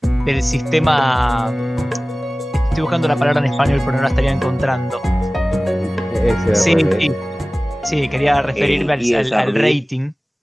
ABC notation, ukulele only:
X:1
M:4/4
L:1/16
Q:"Swing 16ths" 1/4=96
K:Blyd
V:1 name="Ukulele"
z16 | G2 B D F z G G G2 B D F z G G | G2 A C F z G G G2 A C F z G G | G2 C E G z c G G z G G E z C G |]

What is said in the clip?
del sistema... Estoy buscando la palabra en español, pero no la estaría encontrando. SRB. Sí, sí, sí, quería referirme al, El al- al ESRB. rating